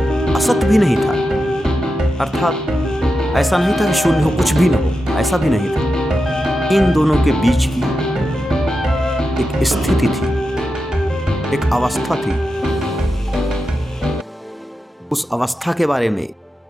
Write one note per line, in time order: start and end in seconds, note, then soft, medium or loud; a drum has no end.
0.00 0.20 C2 loud
0.09 0.26 D#4 medium
0.09 0.27 G4 medium
0.27 0.55 C2 medium
0.27 0.33 C4 medium
0.27 0.42 D#4 medium
0.27 0.33 E4 medium
0.27 0.33 G4 medium
0.27 0.42 G4 medium
0.27 bombo low medium
0.27 bombo rim medium
0.27 high conga medium
0.27 short guiro medium
0.43 0.63 C4 medium
0.43 0.60 D#4 medium
0.43 0.63 E4 medium
0.43 0.60 G4 medium
0.43 0.63 G4 medium
0.43 bombo rim medium
0.43 short guiro medium
0.61 1.17 C2 loud
0.61 1.61 G4 loud
0.61 bombo low medium
0.61 bombo rim medium
0.61 cowbell loud
0.61 long guiro medium
0.79 high conga medium
0.96 1.20 C4 medium
0.96 1.20 E4 medium
0.96 1.20 G4 medium
0.96 bombo rim medium
0.96 high conga medium
0.96 short guiro medium
1.13 bombo rim medium
1.13 high conga medium
1.13 short guiro medium
1.30 1.58 C2 medium
1.30 bombo rim medium
1.30 cowbell medium
1.30 high conga soft
1.30 low conga medium
1.30 long guiro medium
1.64 1.92 C2 loud
1.64 1.70 C4 medium
1.64 1.71 E4 medium
1.64 1.71 G4 loud
1.64 bombo low medium
1.64 bombo rim medium
1.64 high conga medium
1.64 low timbale medium
1.64 short guiro medium
1.82 2.00 C4 medium
1.82 2.00 E4 medium
1.82 2.00 G4 medium
1.82 bombo rim medium
1.82 short guiro medium
1.99 2.54 C2 loud
1.99 bombo low medium
1.99 bombo rim medium
1.99 cowbell medium
1.99 high conga soft
1.99 long guiro medium
2.33 2.57 C4 medium
2.33 2.57 E4 medium
2.33 2.58 G4 loud
2.33 bombo rim medium
2.33 high conga loud
2.33 short guiro medium
2.51 bombo rim medium
2.51 short guiro medium
2.67 2.96 C2 medium
2.67 2.84 D#4 medium
2.67 bombo rim medium
2.67 cowbell medium
2.67 high conga soft
2.67 low conga medium
2.67 long guiro medium
2.85 3.01 G4 medium
3.02 3.30 C2 medium
3.02 3.08 C4 medium
3.02 3.08 E4 medium
3.02 3.08 G4 medium
3.02 3.35 A#4 medium
3.02 bombo low medium
3.02 bombo rim medium
3.02 high conga medium
3.02 short guiro medium
3.19 3.37 C4 medium
3.19 3.37 E4 medium
3.19 3.37 A4 medium
3.19 bombo rim medium
3.19 short guiro medium
3.36 3.92 C2 medium
3.36 3.51 D#5 medium
3.36 bombo low medium
3.36 bombo rim medium
3.36 cowbell loud
3.36 high conga soft
3.36 long guiro medium
3.52 4.17 D#5 medium
3.52 4.20 G5 medium
3.70 3.95 C4 medium
3.70 3.95 E4 medium
3.70 3.96 G4 medium
3.70 bombo rim medium
3.70 high conga medium
3.70 short guiro medium
3.87 bombo rim medium
3.87 high conga medium
3.87 high timbale medium
3.87 short guiro medium
4.05 4.32 C2 medium
4.05 bombo rim medium
4.05 cowbell medium
4.05 high conga medium
4.05 high timbale medium
4.05 long guiro medium
4.22 low conga loud
4.22 high timbale medium
4.39 4.67 C2 medium
4.39 4.45 C4 medium
4.39 4.46 E4 medium
4.39 4.46 A4 medium
4.39 bombo low medium
4.39 bombo rim medium
4.39 low timbale medium
4.39 short guiro medium
4.56 4.74 C4 medium
4.56 4.74 E4 medium
4.56 4.75 G4 medium
4.56 bombo rim medium
4.56 low conga medium
4.56 low timbale loud
4.56 short guiro medium
4.73 5.28 C2 medium
4.73 bombo low medium
4.73 bombo rim medium
4.73 cowbell loud
4.73 high conga soft
4.73 long guiro medium
4.90 high conga medium
5.06 5.32 C4 medium
5.06 5.32 E4 medium
5.06 5.32 G4 loud
5.06 bombo rim medium
5.06 high conga loud
5.06 short guiro medium
5.24 bombo rim medium
5.24 short guiro medium
5.41 5.69 C2 medium
5.41 5.58 D#4 medium
5.41 bombo rim medium
5.41 cowbell medium
5.41 high conga soft
5.41 low conga medium
5.41 long guiro medium
5.59 5.76 G4 medium
5.76 6.04 C2 medium
5.76 5.82 C4 medium
5.76 5.82 E4 medium
5.76 5.82 G4 medium
5.76 6.10 A#4 medium
5.76 bombo low medium
5.76 bombo rim medium
5.76 high conga medium
5.76 short guiro medium
5.93 6.12 C4 medium
5.93 6.12 E4 medium
5.93 6.12 G4 medium
5.93 bombo rim medium
5.93 short guiro medium
6.10 6.66 C2 medium
6.10 6.24 D#5 loud
6.10 bombo low medium
6.10 bombo rim medium
6.10 cowbell loud
6.10 high conga soft
6.10 low conga medium
6.10 long guiro medium
6.26 6.91 D#5 medium
6.26 6.93 G5 medium
6.26 high conga medium
6.45 6.69 C4 medium
6.45 6.69 E4 medium
6.45 6.69 G4 medium
6.45 bombo rim medium
6.45 high conga medium
6.45 short guiro medium
6.62 bombo rim medium
6.62 short guiro medium
6.79 7.07 C2 loud
6.79 bombo rim medium
6.79 cowbell medium
6.79 high conga soft
6.79 low conga medium
6.79 long guiro medium
7.13 7.41 C2 loud
7.13 7.19 C4 medium
7.13 7.19 E4 medium
7.13 7.20 G4 loud
7.13 bombo low medium
7.13 bombo rim medium
7.13 high conga medium
7.13 low timbale medium
7.13 short guiro medium
7.30 7.48 C4 medium
7.30 7.49 E4 medium
7.30 7.49 A4 medium
7.30 bombo rim medium
7.30 short guiro medium
7.47 8.03 C2 medium
7.47 bombo low medium
7.47 bombo rim medium
7.47 cowbell loud
7.47 long guiro medium
7.65 high conga medium
7.82 8.06 C4 medium
7.82 8.06 E4 medium
7.82 8.06 G4 medium
7.82 bombo rim medium
7.82 high conga loud
7.82 short guiro medium
7.98 8.16 G4 medium
7.98 bombo rim medium
7.98 high conga medium
7.98 short guiro medium
8.15 8.44 C2 loud
8.15 8.33 A4 medium
8.15 bombo rim medium
8.15 cowbell medium
8.15 high conga soft
8.15 low conga medium
8.15 long guiro medium
8.34 8.51 C5 medium
8.50 8.78 C2 loud
8.50 8.57 C4 medium
8.50 8.57 E4 medium
8.50 8.57 G4 medium
8.50 8.68 D5 loud
8.50 bombo low medium
8.50 bombo rim medium
8.50 high conga medium
8.50 short guiro medium
8.66 8.85 C4 medium
8.66 8.85 E4 medium
8.66 8.86 A4 medium
8.66 8.85 G5 medium
8.66 bombo rim medium
8.66 short guiro medium
8.84 9.40 C2 loud
8.84 9.18 C5 medium
8.84 9.20 E5 loud
8.84 bombo low medium
8.84 bombo rim medium
8.84 cowbell loud
8.84 high conga soft
8.84 long guiro medium
9.19 9.43 C4 medium
9.19 9.44 E4 medium
9.19 9.44 G4 medium
9.19 bombo rim medium
9.19 high conga medium
9.19 short guiro medium
9.36 bombo rim medium
9.36 high conga medium
9.36 short guiro medium
9.53 9.82 C2 loud
9.53 bombo rim medium
9.53 cowbell medium
9.53 high conga medium
9.53 high timbale medium
9.53 long guiro medium
9.71 low conga loud
9.88 10.16 C2 loud
9.88 9.94 C4 medium
9.88 9.94 E4 medium
9.88 9.94 G4 loud
9.88 bombo low medium
9.88 bombo rim medium
9.88 low conga medium
9.88 low timbale medium
9.88 short guiro medium
10.05 10.23 C4 medium
10.05 10.23 E4 medium
10.05 10.23 G4 medium
10.05 bombo rim medium
10.05 low conga medium
10.05 low timbale medium
10.05 short guiro medium
10.22 10.78 C2 medium
10.22 10.58 G4 medium
10.22 bombo low medium
10.22 bombo rim medium
10.22 high conga soft
10.22 high timbale medium
10.22 long guiro medium
10.57 10.81 C4 medium
10.57 10.82 E4 medium
10.57 10.82 G4 medium
10.57 10.93 A4 medium
10.57 bombo rim medium
10.57 high conga medium
10.57 high timbale medium
10.57 short guiro medium
10.75 bombo rim medium
10.75 high timbale medium
10.75 short guiro medium
10.92 11.20 E2 medium
10.92 11.08 G4 medium
10.92 bombo low medium
10.92 bombo rim medium
10.92 high conga soft
10.92 high timbale medium
10.92 long guiro medium
11.09 11.45 C5 medium
11.09 high conga medium
11.27 11.54 G2 medium
11.27 11.33 C4 medium
11.27 11.33 E4 medium
11.27 11.33 G4 medium
11.27 bombo rim medium
11.27 high conga medium
11.27 high timbale medium
11.27 low timbale medium
11.27 short guiro medium
11.43 11.61 C4 medium
11.43 11.62 E4 medium
11.43 11.62 G4 medium
11.43 11.97 A4 medium
11.43 bombo rim medium
11.43 high conga medium
11.43 high timbale medium
11.43 short guiro medium
11.61 12.17 C2 medium
11.61 bombo low medium
11.61 bombo rim medium
11.61 high conga soft
11.61 high timbale medium
11.61 long guiro medium
11.94 12.19 C4 medium
11.94 12.19 E4 medium
11.94 12.04 G4 medium
11.94 12.19 A4 medium
11.94 bombo rim medium
11.94 high conga medium
11.94 high timbale medium
11.94 short guiro medium
12.13 12.78 G4 medium
12.13 bombo rim medium
12.13 high timbale medium
12.13 short guiro medium
12.30 12.58 E2 medium
12.30 bombo low medium
12.30 bombo rim medium
12.30 high conga soft
12.30 high timbale medium
12.30 long guiro medium
12.62 12.92 G2 medium
12.62 12.69 C4 medium
12.62 12.70 E4 medium
12.62 12.70 G4 medium
12.62 bombo low medium
12.62 bombo rim medium
12.62 high conga medium
12.62 high timbale medium
12.62 short guiro medium
12.81 12.99 C4 medium
12.81 12.99 E4 medium
12.81 12.99 G4 medium
12.81 bombo rim medium
12.81 high timbale medium
12.81 short guiro medium
12.98 13.54 G1 medium
12.98 bombo low medium
12.98 bombo rim medium
12.98 high conga soft
12.98 high timbale medium
12.98 long guiro medium
13.33 13.57 B3 medium
13.33 13.58 D4 medium
13.33 13.58 G4 medium
13.33 bombo rim medium
13.33 high conga medium
13.33 high timbale medium
13.33 short guiro medium
13.50 bombo rim medium
13.50 high timbale medium
13.50 short guiro medium
13.68 13.96 B1 medium
13.68 bombo low medium
13.68 bombo rim medium
13.68 high conga soft
13.68 high timbale medium
13.68 long guiro medium
14.01 14.22 D2 medium
14.01 14.08 B3 medium
14.01 14.08 D4 medium
14.01 14.08 G4 medium
14.01 bombo rim medium
14.01 high conga medium
14.01 high timbale medium
14.01 low timbale medium
14.01 short guiro medium
14.18 14.22 B3 medium